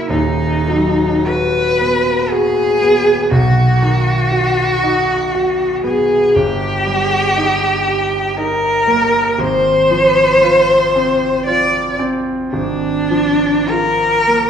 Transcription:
0.00 0.12 A#3 medium
0.00 0.13 F#4 medium
0.09 3.27 D#1 medium
0.09 3.27 D#2 medium
0.09 1.29 D#4 loud
0.68 1.60 F#3 medium
1.26 2.11 F#4 medium
1.26 2.33 B4 loud
1.81 2.61 B3 medium
2.31 3.12 F#4 medium
2.31 3.32 G#4 loud
2.83 3.32 B3 medium
3.30 6.31 B1 medium
3.30 5.83 F#4 loud
3.82 4.63 D#3 medium
4.31 5.13 F#4 medium
4.83 5.65 D#4 medium
5.35 6.15 F#4 medium
5.83 6.35 B3 medium
5.83 6.36 G#4 loud
6.34 9.35 G1 medium
6.34 8.38 G4 loud
6.86 7.67 G3 medium
7.37 8.17 D#4 medium
7.88 8.67 G4 medium
8.37 9.18 D#4 medium
8.37 9.42 A#4 loud
8.87 9.38 A#3 medium
9.39 12.47 G#1 medium
9.39 11.46 C5 loud
9.91 10.74 F3 medium
10.42 11.25 F4 medium
10.96 11.77 C4 medium
11.47 12.30 F4 medium
11.47 11.97 D5 loud
11.99 12.51 C4 medium
12.51 14.49 G#1 medium
12.51 13.71 D4 loud
13.10 14.05 F3 medium
13.69 14.49 F4 medium
13.69 14.49 A#4 loud
14.27 14.49 A#3 medium

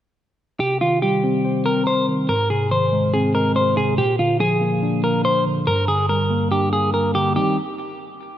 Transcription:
0.60 1.66 C3 medium
0.60 0.79 G4 loud
0.81 1.87 D#3 medium
0.81 1.00 F4 medium
1.02 2.08 G3 medium
1.02 1.62 G4 medium
1.24 1.64 C4 loud
1.45 2.29 C5 medium
1.66 2.29 C4 medium
1.66 1.84 A#4 medium
1.87 2.05 C5 medium
2.08 2.29 D#3 medium
2.29 3.34 G#2 medium
2.29 2.48 A#4 loud
2.50 3.56 C3 medium
2.50 2.69 G#4 medium
2.71 3.77 D#3 medium
2.71 3.11 C5 medium
2.92 3.33 G#3 loud
3.14 3.98 C4 medium
3.14 3.32 G#4 medium
3.34 3.98 G#3 medium
3.34 3.53 A#4 medium
3.56 3.75 C5 medium
3.77 3.98 C3 medium
3.77 3.96 G#4 medium
3.98 5.04 A#2 medium
3.98 4.17 G4 loud
4.19 5.24 D3 medium
4.19 4.38 F4 medium
4.40 5.46 F3 medium
4.40 5.00 G#4 loud
4.61 5.03 A#3 loud
4.82 5.67 D4 medium
5.04 5.67 A#3 medium
5.04 5.22 A#4 medium
5.25 5.44 C5 medium
5.46 5.67 D3 medium
5.67 6.73 G2 medium
5.67 5.86 A#4 loud
5.88 6.94 D3 medium
5.88 6.07 G#4 medium
6.09 7.15 G3 medium
6.09 6.49 A#4 medium
6.30 6.72 A#3 medium
6.51 7.36 D4 medium
6.51 6.70 G4 medium
6.73 7.36 A#3 medium
6.73 6.91 G#4 medium
6.94 7.13 A#4 medium
7.15 7.36 D3 medium
7.15 7.34 G4 medium
7.36 7.56 D#3 medium
7.36 7.56 G3 medium
7.36 7.56 C4 medium
7.36 7.56 D#4 loud
7.36 7.56 G4 medium

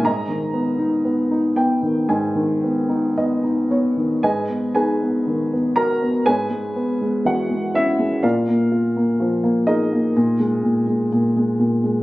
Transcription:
0.03 2.08 G#2 medium
0.03 3.14 D#5 medium
0.03 3.13 A#5 medium
0.28 1.81 D#3 soft
0.53 1.03 B3 soft
0.79 1.30 D#4 soft
1.05 1.55 B3 soft
1.31 2.88 D#4 soft
1.56 2.62 B3 soft
1.56 2.06 G5 medium
1.82 2.34 D#3 soft
2.09 4.19 G#2 medium
2.09 3.12 G#5 medium
2.35 3.95 D#3 soft
2.64 3.16 B3 soft
2.89 3.42 D#4 soft
3.17 3.69 B3 soft
3.17 3.67 D#5 medium
3.43 4.21 D#4 soft
3.71 4.22 B3 soft
3.71 4.20 C#5 medium
3.97 4.22 D#3 soft
4.23 6.22 G#2 soft
4.23 4.72 G#4 soft
4.23 4.72 B4 soft
4.23 4.72 D#5 medium
4.23 4.71 G#5 medium
4.49 5.01 B3 soft
4.75 6.22 D#4 soft
4.75 5.72 G#4 medium
4.75 5.72 B4 medium
4.75 5.72 G#5 medium
5.02 5.52 B3 soft
5.27 6.24 D#3 soft
5.53 6.01 B3 soft
5.76 6.25 F#4 soft
5.76 6.23 A#4 medium
5.76 6.22 A#5 medium
6.03 6.26 B3 soft
6.25 8.20 G#2 medium
6.25 7.21 G#4 medium
6.25 7.22 B4 medium
6.25 7.22 C#5 soft
6.25 7.22 G#5 medium
6.50 7.00 G#3 soft
6.76 8.20 B3 soft
7.02 7.49 G#3 soft
7.25 8.20 E3 soft
7.25 7.72 F#4 medium
7.25 7.77 F#5 medium
7.50 7.97 G#3 soft
7.74 8.22 C#4 soft
7.74 8.20 E4 medium
7.74 8.25 E5 medium
7.99 8.22 G#3 soft
8.23 10.11 A#2 soft
8.23 8.70 F4 medium
8.23 9.63 A#4 medium
8.23 9.63 D5 medium
8.23 9.71 F5 medium
8.48 8.95 A#3 soft
8.72 10.12 F4 soft
8.97 9.42 A#3 soft
9.20 10.13 F3 medium
9.44 9.91 A#3 soft
9.67 11.08 D#4 soft
9.67 11.08 G#4 medium
9.67 11.08 A#4 medium
9.67 11.07 D#5 medium
9.93 10.15 A#3 soft
10.16 10.62 A#2 medium
10.40 10.85 G#3 medium
10.63 11.11 A#2 soft
10.87 11.35 G#3 soft
11.12 11.58 A#2 soft
11.36 11.82 G#3 soft
11.59 12.03 A#2 medium
11.84 12.03 G#3 soft

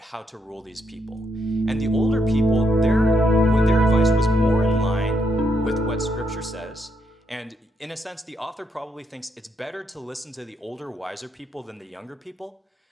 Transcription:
0.22 7.94 A2 medium
0.22 7.83 A3 medium
0.26 7.95 A1 medium
0.59 7.82 E4 medium
1.17 7.83 B4 medium
4.03 7.85 A4 medium
5.39 11.11 D4 medium
5.67 11.39 A4 medium

